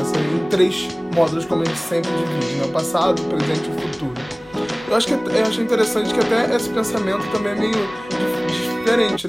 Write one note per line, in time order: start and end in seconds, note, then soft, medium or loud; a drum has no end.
0.00 1.43 F#3 medium
0.00 1.44 B3 medium
0.00 1.45 E4 medium
0.00 3.95 F#4 medium
0.00 1.46 G#4 loud
0.13 snare loud
0.13 closed hi-hat medium
0.13 shaker medium
0.36 low conga medium
0.36 shaker soft
0.51 0.71 C#2 loud
0.51 closed hi-hat medium
0.51 shaker medium
0.73 1.06 B1 medium
0.73 shaker soft
0.89 kick loud
0.89 closed hi-hat medium
0.89 shaker medium
1.12 1.26 G#1 loud
1.12 snare soft
1.12 shaker soft
1.27 1.47 G#1 medium
1.27 kick loud
1.27 closed hi-hat medium
1.27 shaker medium
1.49 1.64 C#2 loud
1.49 1.57 F#3 medium
1.49 1.58 B3 medium
1.49 1.58 E4 medium
1.49 1.59 G#4 loud
1.49 shaker soft
1.65 snare loud
1.65 closed hi-hat medium
1.65 shaker medium
1.88 shaker soft
2.02 2.95 F#3 medium
2.02 2.96 B3 medium
2.02 2.97 E4 medium
2.02 snare medium
2.02 closed hi-hat medium
2.02 shaker medium
2.07 2.98 B4 loud
2.25 snare soft
2.25 shaker soft
2.41 open hi-hat medium
2.41 shaker medium
2.63 closed hi-hat soft
2.63 shaker soft
2.79 closed hi-hat medium
2.79 shaker medium
3.01 3.91 F#3 medium
3.01 3.92 B3 medium
3.01 3.92 E4 medium
3.01 closed hi-hat soft
3.01 shaker soft
3.05 3.93 G#4 loud
3.16 closed hi-hat medium
3.16 low conga medium
3.16 shaker medium
3.39 snare loud
3.39 shaker soft
3.55 closed hi-hat medium
3.55 shaker medium
3.78 3.92 F#1 loud
3.78 snare medium
3.78 shaker soft
3.93 9.18 F#4 medium
3.93 9.18 B4 medium
3.93 kick loud
3.93 closed hi-hat medium
3.93 shaker soft
4.16 4.30 G#1 loud
4.16 snare medium
4.16 shaker soft
4.31 4.51 G#1 medium
4.31 kick medium
4.31 closed hi-hat medium
4.31 shaker medium
4.53 4.67 C#2 loud
4.53 4.62 F#3 medium
4.53 4.62 B3 medium
4.53 4.62 D#4 medium
4.53 4.63 G#4 loud
4.53 snare soft
4.53 shaker soft
4.69 snare loud
4.69 closed hi-hat medium
4.69 shaker soft
4.91 shaker soft
5.06 5.99 F#3 medium
5.06 6.00 B3 medium
5.06 6.01 D#4 medium
5.06 closed hi-hat medium
5.06 shaker medium
5.12 6.02 B4 loud
5.29 snare soft
5.29 shaker soft
5.45 closed hi-hat medium
5.45 shaker medium
5.68 shaker soft
5.83 closed hi-hat medium
5.83 shaker medium
6.04 7.51 F#3 medium
6.04 7.52 B3 medium
6.04 7.53 D#4 medium
6.04 closed hi-hat soft
6.04 shaker soft
6.09 7.54 G#4 loud
6.21 snare loud
6.21 closed hi-hat medium
6.21 shaker medium
6.45 low conga medium
6.45 shaker soft
6.59 6.79 C#2 loud
6.59 closed hi-hat medium
6.59 shaker medium
6.82 7.14 B1 medium
6.82 shaker soft
6.97 kick loud
6.97 closed hi-hat medium
6.97 shaker medium
7.19 7.33 G#1 loud
7.19 snare soft
7.19 shaker soft
7.35 7.55 G#1 medium
7.35 kick medium
7.35 closed hi-hat medium
7.35 shaker medium
7.57 7.71 C#2 loud
7.57 7.65 F#3 loud
7.57 7.65 B3 medium
7.57 7.66 D#4 medium
7.57 7.66 G#4 loud
7.57 shaker soft
7.73 snare loud
7.73 closed hi-hat medium
7.73 shaker soft
7.95 shaker soft
8.10 9.03 F#3 medium
8.10 9.04 B3 medium
8.10 9.05 D#4 medium
8.10 snare medium
8.10 closed hi-hat medium
8.10 shaker medium
8.15 9.06 B4 loud
8.34 snare soft
8.34 shaker soft
8.49 9.18 G#1 medium
8.49 open hi-hat medium
8.49 shaker soft
8.71 closed hi-hat soft
8.71 shaker soft
8.87 closed hi-hat medium
8.87 shaker loud
9.08 9.18 F#3 medium
9.08 9.18 B3 medium
9.08 9.18 D#4 medium
9.08 closed hi-hat soft
9.08 shaker soft
9.13 9.18 G#4 loud